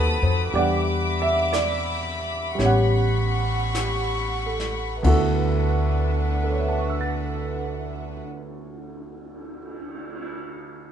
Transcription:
Already playing: D#2 A3 C4 D#4 F#4 A4 B4 A5 B5 D#6
0.22 F2 C5
0.51 E2 G3 G4 E5 B5 D6, brush sweep
0.55 B3 D4 D5 F#5
1.22 E5
1.53 D5, snare, hi-hat pedal
2.55 A1 G3 B3 C#5
2.59 C#4 G4 F#5 C#6, brush sweep, snare
2.66 F#5
3.75 G4, snare, hi-hat pedal
4.46 A4
4.60 snare
5.03 D2 D3 B3 D4 E4 F#4 B4 E5 F#5, kick, ride
5.07 A4
5.97 cymbal swell
6.43 A4
6.50 C#5
6.59 E5
6.69 A5
6.78 C#6
6.90 E6
7.01 A6

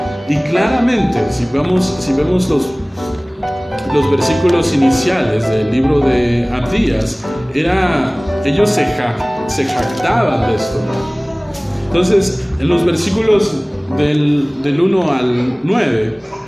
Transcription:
Already playing: B4 D5 F#5
0.04 G2
0.35 E2 D5
0.54 B3 D4 F#4 G4 B4 E5
0.66 D2
0.97 C2 G5
1.15 B3 D4 F#4 G4 B4 D5 F#5, muted upright bass stroke
1.27 B1
1.46 muted upright bass stroke
1.58 A1
1.76 B3 D4 F#4 G4
1.88 G1
2.06 B3 D4 F#4 G4
2.18 B1
2.49 E2 B3 D4 F#4 G4
2.79 F#2
2.97 B3 D4 F#4 A4
3.09 D2
3.39 F#2 B4 D5 F#5
3.70 A2 B4 C5 G5
3.90 A5
4.01 G2 B5
4.20 B3 C4 E4 G4 C5 E5 A5
4.32 F#2
4.49 A3 C4 E4 G4 B4 C5 G5
4.61 G2
4.82 B4 C5 F#5
4.92 A2 B3 C4 E4 G4
5.11 muted upright bass stroke
5.22 A1 D5
5.43 G4 C5 E5
5.53 C2
5.83 B1 G5
6.01 G3 B3 D4 F#4 B4 D5 F#5
6.13 E1
6.44 F#1
6.62 G3 B3 D4 F#4
6.75 G1
7.04 A1
7.23 G3 B3 D4 A4
7.35 B1
7.54 muted upright bass stroke
7.65 C2
7.85 G3 B3 D4 F#4
7.96 D2
8.15 G3 B3 D4 F#4
8.26 E2 F#4 G4 D5
8.57 B2 A3 B3 D#4 F#4 A4 D#5
8.77 A4 D#5 F#5
8.87 A2
9.18 F#2 D#5 F#5 A5
9.37 A3 B3 D#4 F#4
9.49 G2 G5
9.69 F#5
9.78 A2 G3 B3 C4 E4 B4 C5 G5
9.99 B4 C5 F#5
10.09 B2
10.28 G5, muted upright bass stroke
10.39 E2 B4 C5 F#5
10.59 G4 C5 E5
10.70 B1
10.88 G3 B3 D4 G4
11.00 E1
11.30 F#1
11.60 G1
11.90 A1 G3 B3 D4 F#4
12.20 B1
12.50 D#2
12.70 A3 B3 D#4 F#4
12.81 F#2
13.12 D#2
13.22 B1
13.30 A1 E2 G3 B3 D4 A4
13.43 E2
13.73 F#2
13.90 G3 B3 D4 F#4
14.03 G2

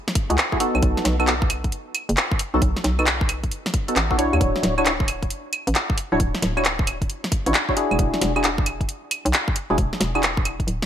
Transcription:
0.08 snare
0.15 kick, open hi-hat
0.30 C#2 A3 E4 F#4 G#4, closed hi-hat
0.38 clap, open hi-hat
0.52 A3 E4 F#4 G#4, kick
0.60 B3 D#4 F#4 A4, open hi-hat
0.75 B1, claves
0.82 B1, kick, closed hi-hat
0.97 snare
1.05 B1, snare, open hi-hat
1.19 B3 D#4 F#4 A4, claves
1.27 clap, closed hi-hat
1.42 kick
1.50 open hi-hat, claves
1.64 kick, closed hi-hat
1.72 closed hi-hat
1.95 open hi-hat, claves
2.09 F#1, closed hi-hat
2.17 clap, closed hi-hat
2.32 kick
2.39 open hi-hat
2.54 B1 B3 D#4 F#4 A4
2.62 B1, kick, closed hi-hat
2.77 snare
2.84 B1, snare, open hi-hat
2.99 B3 D#4 F#4 A4, claves
3.07 clap, closed hi-hat
3.21 kick
3.29 open hi-hat, claves
3.44 kick, closed hi-hat
3.51 closed hi-hat
3.66 snare
3.74 kick, open hi-hat
3.88 B3 D#4 F#4 A4, closed hi-hat
3.96 A1, clap, open hi-hat
4.11 B3 D#4 F#4 A4, kick
4.18 B1 D4 E4 F#4 C#5, open hi-hat
4.33 D#2, claves
4.41 D1, kick, closed hi-hat
4.56 snare
4.63 D1, snare, open hi-hat
4.78 D4 E4 F#4 C#5, claves
4.86 clap, closed hi-hat
5.00 kick
5.08 open hi-hat, claves
5.23 kick, closed hi-hat
5.30 closed hi-hat
5.53 open hi-hat, claves
5.67 A1, closed hi-hat
5.75 clap, closed hi-hat
5.90 kick
5.98 open hi-hat
6.12 D1 D4 E4 F#4 C#5
6.20 D1, kick, closed hi-hat
6.35 snare
6.42 D1, snare, open hi-hat
6.57 D4 E4 F#4 C#5, claves
6.65 clap, closed hi-hat
6.79 kick
6.87 open hi-hat, claves
7.02 kick, closed hi-hat
7.10 closed hi-hat
7.24 snare
7.32 kick, open hi-hat
7.46 A1 D4 E4 F#4 C#5, closed hi-hat
7.54 clap, open hi-hat
7.69 D4 E4 F#4 C#5, kick
7.77 D4 E4 F#4 G#4, open hi-hat
7.91 E1, claves
7.99 E1, kick, closed hi-hat
8.14 snare
8.21 E1, snare, open hi-hat
8.36 D4 E4 F#4 G#4, claves
8.44 clap, closed hi-hat
8.58 kick
8.66 open hi-hat, claves
8.81 kick, closed hi-hat
8.89 closed hi-hat
9.11 open hi-hat, claves
9.25 B1, closed hi-hat
9.33 clap, closed hi-hat
9.48 kick
9.56 open hi-hat
9.70 E1 D4 E4 F#4 G#4
9.78 E1, kick, closed hi-hat
9.93 snare
10.00 E1, snare, open hi-hat
10.15 D4 E4 F#4 G#4, claves
10.23 clap, closed hi-hat
10.37 kick
10.45 open hi-hat, claves
10.60 kick, closed hi-hat
10.67 D1, closed hi-hat

